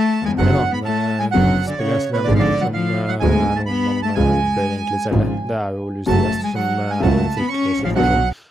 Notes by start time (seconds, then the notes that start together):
Already playing: A3 A5
0.22 D#2 G#3
0.26 E2 G#5
0.33 F2
0.37 F#1 F#2 D3 F#3 B3 C#4 F#4 F#5
0.71 B3 B5
0.83 A3 A5
1.19 G#3 G#5
1.31 F#2 D3 F#3 B3 C#4 F#4 F#5
1.35 F#1
1.67 D3 D5
1.79 C#3 C#5
2.13 B2 C#3 B4 C#5
2.24 G#1 G#2 D3 G#3 B3 G#4 D5
2.29 G#1
2.35 D3 F3 F5
2.39 D5
2.60 F#3 F#5
2.73 F3 F5
3.07 F#3 F#5
3.20 D1 D2 D3 G#3 B3 G#4 G#5
3.55 A3 A5
3.66 B3 B5
4.03 A3 A5
4.15 C#2 C#3 F3 G#3 F4 G#5
5.11 G#1 G#2 C#3 F3 G#3 F4
6.06 F#1 F#2 C#3 F#3 A3 C#4 F#4 A5
6.43 G#3 G#5
6.54 F#3 F#5
6.90 G#3 G#5
7.00 C#2 C#3 F#3 A3 C#4 F#4 A5
7.37 B3 B5
7.48 C#4 C#6
7.76 G#1 A1
7.84 A1 F3 F5
7.90 A#1
7.96 B1 B2 D3 F#3 B3 D4 F#4 F#5